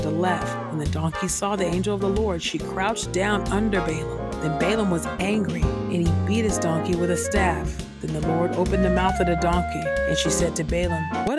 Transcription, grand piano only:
0, 0, Header, 1, 2, 480
1, 0, Start_track
1, 0, Key_signature, -3, "major"
1, 0, Tempo, 433526
1, 458, Time_signature, 4, 2, 24, 8
1, 6224, Key_signature, -4, "major"
1, 12486, End_track
2, 0, Start_track
2, 0, Title_t, "Grand piano"
2, 0, Program_c, 0, 0
2, 1740, Note_on_c, 0, 56, 67
2, 1741, Note_on_c, 0, 65, 71
2, 1742, Note_on_c, 0, 60, 62
2, 1749, Note_on_c, 0, 62, 61
2, 1884, Note_off_c, 0, 56, 0
2, 1884, Note_off_c, 0, 60, 0
2, 1884, Note_off_c, 0, 65, 0
2, 1888, Note_off_c, 0, 62, 0
2, 2211, Note_on_c, 0, 55, 53
2, 2218, Note_on_c, 0, 67, 64
2, 2220, Note_on_c, 0, 58, 50
2, 2223, Note_on_c, 0, 60, 51
2, 2359, Note_off_c, 0, 55, 0
2, 2363, Note_off_c, 0, 67, 0
2, 2364, Note_off_c, 0, 58, 0
2, 2365, Note_off_c, 0, 60, 0
2, 3668, Note_on_c, 0, 55, 72
2, 3668, Note_on_c, 0, 58, 61
2, 3674, Note_on_c, 0, 60, 63
2, 3677, Note_on_c, 0, 65, 73
2, 3809, Note_off_c, 0, 55, 0
2, 3809, Note_off_c, 0, 58, 0
2, 3811, Note_off_c, 0, 60, 0
2, 3813, Note_off_c, 0, 65, 0
2, 4629, Note_on_c, 0, 56, 57
2, 4629, Note_on_c, 0, 61, 47
2, 4635, Note_on_c, 0, 60, 46
2, 4639, Note_on_c, 0, 65, 57
2, 5234, Note_off_c, 0, 56, 0
2, 5234, Note_off_c, 0, 61, 0
2, 5237, Note_off_c, 0, 60, 0
2, 5239, Note_off_c, 0, 65, 0
2, 5742, Note_on_c, 0, 55, 51
2, 5743, Note_on_c, 0, 61, 49
2, 5744, Note_on_c, 0, 60, 47
2, 5752, Note_on_c, 0, 63, 60
2, 6033, Note_off_c, 0, 55, 0
2, 6033, Note_off_c, 0, 61, 0
2, 6034, Note_off_c, 0, 60, 0
2, 6038, Note_off_c, 0, 63, 0
2, 6213, Note_on_c, 0, 56, 60
2, 6218, Note_on_c, 0, 58, 55
2, 6224, Note_on_c, 0, 60, 56
2, 6225, Note_on_c, 0, 63, 55
2, 6226, Note_on_c, 0, 67, 70
2, 6508, Note_off_c, 0, 56, 0
2, 6511, Note_off_c, 0, 58, 0
2, 6514, Note_off_c, 0, 60, 0
2, 6514, Note_off_c, 0, 63, 0
2, 6515, Note_off_c, 0, 67, 0
2, 7185, Note_on_c, 0, 68, 59
2, 7189, Note_on_c, 0, 58, 60
2, 7193, Note_on_c, 0, 60, 57
2, 7195, Note_on_c, 0, 63, 59
2, 7200, Note_on_c, 0, 65, 65
2, 7922, Note_off_c, 0, 68, 0
2, 7924, Note_off_c, 0, 58, 0
2, 7926, Note_off_c, 0, 60, 0
2, 7927, Note_off_c, 0, 63, 0
2, 7930, Note_off_c, 0, 65, 0
2, 8139, Note_on_c, 0, 54, 59
2, 8142, Note_on_c, 0, 58, 57
2, 8145, Note_on_c, 0, 63, 62
2, 8146, Note_on_c, 0, 61, 62
2, 8148, Note_on_c, 0, 65, 67
2, 8431, Note_off_c, 0, 54, 0
2, 8432, Note_off_c, 0, 58, 0
2, 8434, Note_off_c, 0, 63, 0
2, 8435, Note_off_c, 0, 61, 0
2, 8436, Note_off_c, 0, 65, 0
2, 9102, Note_on_c, 0, 60, 53
2, 9107, Note_on_c, 0, 58, 56
2, 9108, Note_on_c, 0, 54, 60
2, 9109, Note_on_c, 0, 63, 54
2, 9111, Note_on_c, 0, 65, 64
2, 9840, Note_off_c, 0, 60, 0
2, 9843, Note_off_c, 0, 54, 0
2, 9843, Note_off_c, 0, 58, 0
2, 9844, Note_off_c, 0, 63, 0
2, 9844, Note_off_c, 0, 65, 0
2, 11345, Note_on_c, 0, 56, 71
2, 11347, Note_on_c, 0, 67, 80
2, 11348, Note_on_c, 0, 63, 71
2, 11350, Note_on_c, 0, 53, 79
2, 11352, Note_on_c, 0, 60, 70
2, 11487, Note_off_c, 0, 56, 0
2, 11488, Note_off_c, 0, 67, 0
2, 11489, Note_off_c, 0, 63, 0
2, 11490, Note_off_c, 0, 53, 0
2, 11490, Note_off_c, 0, 60, 0
2, 12486, End_track
0, 0, End_of_file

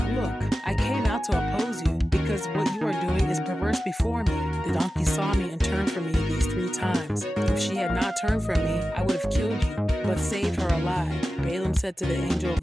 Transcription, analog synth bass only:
0, 0, Header, 1, 2, 480
1, 0, Start_track
1, 0, Key_signature, -6, "minor"
1, 0, Tempo, 535714
1, 1903, Time_signature, 4, 2, 24, 8
1, 11283, End_track
2, 0, Start_track
2, 0, Title_t, "Analog synth bass"
2, 0, Program_c, 0, 38
2, 0, Note_on_c, 0, 32, 119
2, 289, Note_off_c, 0, 32, 0
2, 360, Note_on_c, 0, 32, 88
2, 445, Note_off_c, 0, 32, 0
2, 601, Note_on_c, 0, 32, 105
2, 686, Note_off_c, 0, 32, 0
2, 702, Note_on_c, 0, 44, 99
2, 899, Note_off_c, 0, 44, 0
2, 1185, Note_on_c, 0, 32, 80
2, 1381, Note_off_c, 0, 32, 0
2, 1663, Note_on_c, 0, 40, 93
2, 1859, Note_off_c, 0, 40, 0
2, 1904, Note_on_c, 0, 39, 120
2, 2100, Note_off_c, 0, 39, 0
2, 2282, Note_on_c, 0, 51, 98
2, 2367, Note_off_c, 0, 51, 0
2, 2384, Note_on_c, 0, 51, 46
2, 2437, Note_off_c, 0, 51, 0
2, 2519, Note_on_c, 0, 51, 90
2, 2605, Note_off_c, 0, 51, 0
2, 2762, Note_on_c, 0, 39, 91
2, 2862, Note_on_c, 0, 51, 106
2, 2875, Note_off_c, 0, 39, 0
2, 3059, Note_off_c, 0, 51, 0
2, 3242, Note_on_c, 0, 39, 86
2, 3327, Note_off_c, 0, 39, 0
2, 3581, Note_on_c, 0, 40, 89
2, 3778, Note_off_c, 0, 40, 0
2, 3820, Note_on_c, 0, 39, 105
2, 4128, Note_off_c, 0, 39, 0
2, 4198, Note_on_c, 0, 42, 91
2, 4284, Note_off_c, 0, 42, 0
2, 4440, Note_on_c, 0, 39, 99
2, 4525, Note_off_c, 0, 39, 0
2, 4539, Note_on_c, 0, 51, 106
2, 4737, Note_off_c, 0, 51, 0
2, 5022, Note_on_c, 0, 39, 107
2, 5219, Note_off_c, 0, 39, 0
2, 5500, Note_on_c, 0, 32, 93
2, 5894, Note_off_c, 0, 32, 0
2, 6115, Note_on_c, 0, 44, 98
2, 6202, Note_off_c, 0, 44, 0
2, 6223, Note_on_c, 0, 44, 46
2, 6277, Note_off_c, 0, 44, 0
2, 6358, Note_on_c, 0, 44, 95
2, 6444, Note_off_c, 0, 44, 0
2, 6599, Note_on_c, 0, 44, 93
2, 6685, Note_off_c, 0, 44, 0
2, 6702, Note_on_c, 0, 44, 103
2, 6899, Note_off_c, 0, 44, 0
2, 7075, Note_on_c, 0, 34, 84
2, 7162, Note_off_c, 0, 34, 0
2, 7422, Note_on_c, 0, 33, 90
2, 7619, Note_off_c, 0, 33, 0
2, 7662, Note_on_c, 0, 32, 104
2, 7969, Note_off_c, 0, 32, 0
2, 8038, Note_on_c, 0, 32, 91
2, 8124, Note_off_c, 0, 32, 0
2, 8278, Note_on_c, 0, 32, 92
2, 8381, Note_on_c, 0, 44, 100
2, 8394, Note_off_c, 0, 32, 0
2, 8578, Note_off_c, 0, 44, 0
2, 8759, Note_on_c, 0, 44, 94
2, 8845, Note_off_c, 0, 44, 0
2, 8998, Note_on_c, 0, 44, 95
2, 9084, Note_off_c, 0, 44, 0
2, 9106, Note_on_c, 0, 39, 97
2, 9215, Note_off_c, 0, 39, 0
2, 9343, Note_on_c, 0, 41, 96
2, 9453, Note_off_c, 0, 41, 0
2, 9476, Note_on_c, 0, 40, 95
2, 9563, Note_off_c, 0, 40, 0
2, 9583, Note_on_c, 0, 39, 112
2, 9780, Note_off_c, 0, 39, 0
2, 9822, Note_on_c, 0, 39, 96
2, 10019, Note_off_c, 0, 39, 0
2, 10199, Note_on_c, 0, 37, 99
2, 10285, Note_off_c, 0, 37, 0
2, 10437, Note_on_c, 0, 39, 97
2, 10523, Note_off_c, 0, 39, 0
2, 10782, Note_on_c, 0, 37, 91
2, 10979, Note_off_c, 0, 37, 0
2, 11022, Note_on_c, 0, 39, 92
2, 11219, Note_off_c, 0, 39, 0
2, 11283, End_track
0, 0, End_of_file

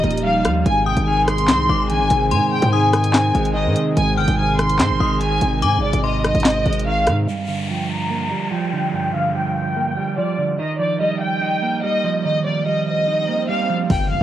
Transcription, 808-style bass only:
0, 0, Header, 1, 2, 480
1, 0, Start_track
1, 0, Tempo, 413793
1, 763, Time_signature, 4, 2, 24, 8
1, 16498, End_track
2, 0, Start_track
2, 0, Title_t, "808-style bass"
2, 0, Program_c, 0, 38
2, 44, Note_on_c, 0, 27, 108
2, 524, Note_on_c, 0, 39, 100
2, 542, Note_off_c, 0, 27, 0
2, 752, Note_off_c, 0, 39, 0
2, 764, Note_on_c, 0, 32, 111
2, 1110, Note_off_c, 0, 32, 0
2, 1124, Note_on_c, 0, 32, 103
2, 1724, Note_on_c, 0, 36, 97
2, 1741, Note_off_c, 0, 32, 0
2, 1952, Note_off_c, 0, 36, 0
2, 1964, Note_on_c, 0, 32, 112
2, 2205, Note_on_c, 0, 34, 96
2, 2222, Note_off_c, 0, 32, 0
2, 2324, Note_on_c, 0, 32, 103
2, 2341, Note_off_c, 0, 34, 0
2, 2438, Note_off_c, 0, 32, 0
2, 2444, Note_on_c, 0, 32, 112
2, 2683, Note_on_c, 0, 44, 99
2, 2701, Note_off_c, 0, 32, 0
2, 2798, Note_off_c, 0, 44, 0
2, 3044, Note_on_c, 0, 44, 103
2, 3850, Note_off_c, 0, 44, 0
2, 3883, Note_on_c, 0, 32, 112
2, 4244, Note_on_c, 0, 44, 103
2, 4261, Note_off_c, 0, 32, 0
2, 4358, Note_off_c, 0, 44, 0
2, 4604, Note_on_c, 0, 32, 105
2, 4843, Note_on_c, 0, 31, 107
2, 4861, Note_off_c, 0, 32, 0
2, 4958, Note_off_c, 0, 31, 0
2, 4964, Note_on_c, 0, 32, 110
2, 5563, Note_on_c, 0, 44, 96
2, 5581, Note_off_c, 0, 32, 0
2, 5683, Note_on_c, 0, 32, 99
2, 5701, Note_off_c, 0, 44, 0
2, 5798, Note_off_c, 0, 32, 0
2, 5804, Note_on_c, 0, 32, 107
2, 6265, Note_off_c, 0, 32, 0
2, 6284, Note_on_c, 0, 32, 108
2, 6523, Note_on_c, 0, 44, 94
2, 6541, Note_off_c, 0, 32, 0
2, 6703, Note_on_c, 0, 32, 99
2, 6720, Note_off_c, 0, 44, 0
2, 6874, Note_off_c, 0, 32, 0
2, 6883, Note_on_c, 0, 32, 99
2, 7344, Note_off_c, 0, 32, 0
2, 7363, Note_on_c, 0, 32, 104
2, 7709, Note_off_c, 0, 32, 0
2, 7723, Note_on_c, 0, 32, 109
2, 8203, Note_on_c, 0, 44, 99
2, 8221, Note_off_c, 0, 32, 0
2, 8432, Note_off_c, 0, 44, 0
2, 16124, Note_on_c, 0, 31, 109
2, 16469, Note_off_c, 0, 31, 0
2, 16498, End_track
0, 0, End_of_file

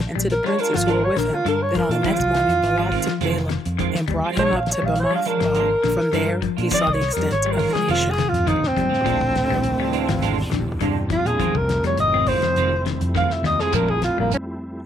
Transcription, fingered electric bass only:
0, 0, Header, 1, 3, 480
1, 0, Start_track
1, 0, Tempo, 584795
1, 1677, Time_signature, 4, 2, 24, 8
1, 11799, End_track
2, 0, Start_track
2, 0, Title_t, "Fingered electric bass"
2, 0, Program_c, 0, 33
2, 130, Note_on_c, 0, 34, 82
2, 315, Note_off_c, 0, 34, 0
2, 616, Note_on_c, 0, 32, 88
2, 885, Note_off_c, 0, 32, 0
2, 956, Note_on_c, 0, 34, 82
2, 1055, Note_off_c, 0, 34, 0
2, 1192, Note_on_c, 0, 43, 86
2, 1478, Note_off_c, 0, 43, 0
2, 1552, Note_on_c, 0, 46, 83
2, 1644, Note_off_c, 0, 46, 0
2, 1807, Note_on_c, 0, 36, 82
2, 1991, Note_off_c, 0, 36, 0
2, 2033, Note_on_c, 0, 41, 80
2, 2124, Note_off_c, 0, 41, 0
2, 2149, Note_on_c, 0, 32, 85
2, 2435, Note_off_c, 0, 32, 0
2, 2634, Note_on_c, 0, 29, 99
2, 2917, Note_off_c, 0, 29, 0
2, 3003, Note_on_c, 0, 41, 96
2, 3187, Note_off_c, 0, 41, 0
2, 3350, Note_on_c, 0, 39, 81
2, 3449, Note_off_c, 0, 39, 0
2, 3594, Note_on_c, 0, 34, 89
2, 3877, Note_off_c, 0, 34, 0
2, 3960, Note_on_c, 0, 34, 81
2, 4145, Note_off_c, 0, 34, 0
2, 4438, Note_on_c, 0, 32, 78
2, 4711, Note_off_c, 0, 32, 0
2, 4793, Note_on_c, 0, 34, 87
2, 4890, Note_off_c, 0, 34, 0
2, 5028, Note_on_c, 0, 43, 81
2, 5313, Note_off_c, 0, 43, 0
2, 5402, Note_on_c, 0, 46, 84
2, 5488, Note_off_c, 0, 46, 0
2, 5643, Note_on_c, 0, 36, 80
2, 5827, Note_off_c, 0, 36, 0
2, 5882, Note_on_c, 0, 41, 82
2, 5968, Note_off_c, 0, 41, 0
2, 5993, Note_on_c, 0, 32, 91
2, 6276, Note_off_c, 0, 32, 0
2, 6474, Note_on_c, 0, 29, 107
2, 6757, Note_off_c, 0, 29, 0
2, 6834, Note_on_c, 0, 41, 94
2, 7021, Note_off_c, 0, 41, 0
2, 7196, Note_on_c, 0, 41, 85
2, 7292, Note_off_c, 0, 41, 0
2, 7433, Note_on_c, 0, 34, 98
2, 7717, Note_off_c, 0, 34, 0
2, 7795, Note_on_c, 0, 34, 85
2, 7982, Note_off_c, 0, 34, 0
2, 8280, Note_on_c, 0, 32, 84
2, 8553, Note_off_c, 0, 32, 0
2, 8631, Note_on_c, 0, 34, 82
2, 8730, Note_off_c, 0, 34, 0
2, 8869, Note_on_c, 0, 43, 83
2, 9155, Note_off_c, 0, 43, 0
2, 9233, Note_on_c, 0, 46, 87
2, 9323, Note_off_c, 0, 46, 0
2, 9480, Note_on_c, 0, 36, 86
2, 9667, Note_off_c, 0, 36, 0
2, 9713, Note_on_c, 0, 41, 86
2, 9804, Note_off_c, 0, 41, 0
2, 9833, Note_on_c, 0, 32, 84
2, 10118, Note_off_c, 0, 32, 0
2, 10311, Note_on_c, 0, 29, 101
2, 10598, Note_off_c, 0, 29, 0
2, 10681, Note_on_c, 0, 41, 93
2, 10868, Note_off_c, 0, 41, 0
2, 11019, Note_on_c, 0, 39, 84
2, 11124, Note_off_c, 0, 39, 0
2, 11269, Note_on_c, 0, 34, 93
2, 11557, Note_off_c, 0, 34, 0
2, 11643, Note_on_c, 0, 34, 85
2, 11799, Note_off_c, 0, 34, 0
2, 11799, End_track
3, 0, Start_track
3, 0, Title_t, "Muted fingered electric bass strokes"
3, 2512, Note_on_c, 9, 29, 34
3, 2594, Note_off_c, 9, 29, 0
3, 3239, Note_on_c, 9, 29, 37
3, 3321, Note_off_c, 9, 29, 0
3, 6357, Note_on_c, 9, 29, 37
3, 6439, Note_off_c, 9, 29, 0
3, 7073, Note_on_c, 9, 29, 40
3, 7155, Note_off_c, 9, 29, 0
3, 10195, Note_on_c, 9, 29, 36
3, 10278, Note_off_c, 9, 29, 0
3, 10921, Note_on_c, 9, 29, 39
3, 11004, Note_off_c, 9, 29, 0
3, 11799, End_track
0, 0, End_of_file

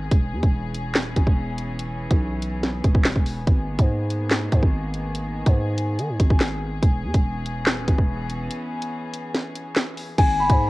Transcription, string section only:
0, 0, Header, 1, 2, 480
1, 0, Start_track
1, 0, Tempo, 419580
1, 130, Time_signature, 4, 2, 24, 8
1, 12233, End_track
2, 0, Start_track
2, 0, Title_t, "String section"
2, 0, Program_c, 0, 48
2, 0, Note_on_c, 0, 68, 86
2, 131, Note_on_c, 0, 52, 77
2, 132, Note_on_c, 0, 59, 72
2, 132, Note_on_c, 0, 61, 70
2, 3924, Note_off_c, 0, 68, 0
2, 3933, Note_off_c, 0, 52, 0
2, 3933, Note_off_c, 0, 61, 0
2, 3971, Note_on_c, 0, 51, 74
2, 3971, Note_on_c, 0, 58, 70
2, 3971, Note_on_c, 0, 68, 88
2, 7765, Note_off_c, 0, 59, 0
2, 7772, Note_off_c, 0, 58, 0
2, 7773, Note_off_c, 0, 51, 0
2, 7811, Note_on_c, 0, 52, 79
2, 7811, Note_on_c, 0, 59, 71
2, 7811, Note_on_c, 0, 61, 68
2, 11605, Note_off_c, 0, 68, 0
2, 11612, Note_off_c, 0, 52, 0
2, 11612, Note_off_c, 0, 59, 0
2, 11612, Note_off_c, 0, 61, 0
2, 11651, Note_on_c, 0, 51, 82
2, 11651, Note_on_c, 0, 59, 71
2, 11651, Note_on_c, 0, 68, 91
2, 11652, Note_on_c, 0, 58, 72
2, 12233, Note_off_c, 0, 51, 0
2, 12233, Note_off_c, 0, 58, 0
2, 12233, Note_off_c, 0, 59, 0
2, 12233, Note_off_c, 0, 68, 0
2, 12233, End_track
0, 0, End_of_file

